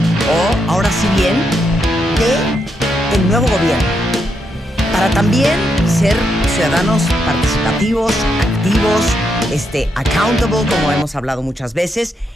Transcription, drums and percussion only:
0.03 snare
0.20 snare, crash
0.52 kick
0.85 kick, crash
1.03 snare
1.18 kick
1.52 snare, crash
1.84 kick
2.17 kick, crash
2.66 snare
2.81 snare, crash
3.15 kick
3.47 kick, crash
3.80 kick
4.13 snare, crash
4.79 kick, crash
5.12 kick
5.44 snare, crash
5.78 kick
6.10 kick, crash
6.44 kick
6.76 snare, crash
7.10 kick
7.44 kick, crash
8.09 snare, crash
8.42 kick
8.75 kick, crash
9.08 kick
9.42 snare, crash
10.06 kick, crash
10.38 kick
10.55 snare
10.71 snare, crash

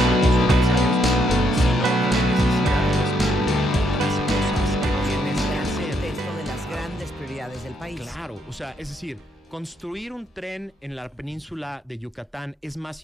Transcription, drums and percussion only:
0.23 kick, open hi-hat
0.49 kick, open hi-hat
0.77 open hi-hat
1.04 snare, open hi-hat
1.31 open hi-hat
1.57 kick, open hi-hat
1.85 open hi-hat
2.12 snare, open hi-hat
2.39 kick, open hi-hat
2.66 kick, open hi-hat
2.93 open hi-hat
3.20 snare, open hi-hat
3.48 open hi-hat
3.74 kick, open hi-hat
4.01 open hi-hat
4.28 snare, open hi-hat
4.56 kick, open hi-hat
4.83 kick, open hi-hat
5.10 open hi-hat
5.37 snare, open hi-hat
5.65 open hi-hat
5.92 kick, open hi-hat
6.19 open hi-hat
6.46 snare, open hi-hat
6.74 kick, open hi-hat
7.00 kick, open hi-hat
7.28 open hi-hat
7.55 snare, open hi-hat
7.81 open hi-hat
7.96 snare
8.09 kick, open hi-hat
8.36 open hi-hat
8.63 snare, open hi-hat
8.91 kick, open hi-hat
9.18 kick, open hi-hat
9.45 open hi-hat
9.72 snare, open hi-hat
10.00 open hi-hat
10.27 kick, open hi-hat
10.55 open hi-hat
10.82 snare, open hi-hat
11.09 kick, open hi-hat

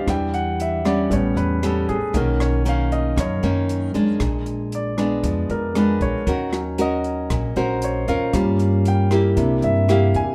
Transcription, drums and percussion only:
0.07 kick, cross-stick, closed hi-hat
0.34 closed hi-hat
0.60 closed hi-hat
0.85 cross-stick, closed hi-hat
1.11 kick, closed hi-hat
1.37 closed hi-hat
1.63 cross-stick, closed hi-hat
1.89 closed hi-hat
2.14 kick, closed hi-hat
2.40 cross-stick, closed hi-hat
2.66 closed hi-hat
2.92 closed hi-hat
3.17 kick, cross-stick, closed hi-hat
3.44 closed hi-hat
3.69 closed hi-hat
3.95 closed hi-hat
4.20 kick, cross-stick, closed hi-hat
4.46 closed hi-hat
4.72 closed hi-hat
4.98 cross-stick, closed hi-hat
5.24 kick, closed hi-hat
5.50 closed hi-hat
5.75 cross-stick, closed hi-hat
6.01 kick, closed hi-hat
6.27 kick, closed hi-hat
6.53 cross-stick, closed hi-hat
6.78 closed hi-hat
7.04 closed hi-hat
7.30 kick, cross-stick, closed hi-hat
7.56 closed hi-hat
7.82 closed hi-hat
8.08 closed hi-hat
8.33 kick, cross-stick, closed hi-hat
8.59 closed hi-hat
8.85 closed hi-hat
9.11 cross-stick, closed hi-hat
9.37 kick, closed hi-hat
9.62 closed hi-hat
9.89 cross-stick, closed hi-hat
10.14 closed hi-hat

